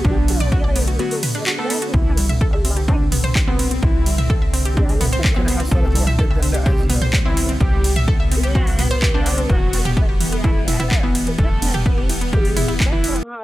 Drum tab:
RD |--x---x---x---x-|--x---x---x---x-|--x---x---x---x-|--x---x---x---x-|
HH |x-oxx-oxxooxx-ox|x-oxx-oxx-oxx-ox|x-oxx-oxxooxx-ox|x-oxx-oxx-oxx-ox|
CP |------------x---|------------x---|------------x---|------------x---|
T2 |---o------o-----|---o------oo----|---o------o-----|---o------oo----|
BD |o---o-----------|o---o---o---o---|o---o---o---o---|o---o---o---o---|

RD |--x---x---x---x-|--x---x---x---x-|--x---x---x---x-|
HH |x-oxx-oxxooxx-ox|x-oxx-oxx-oxx-ox|x-oxx-oxxooxx-ox|
CP |------------x---|------------x---|------------x---|
T2 |---o------o-----|---o------oo----|---o------o-----|
BD |o---o---o---o---|o---o---o---o---|o---o---o---o---|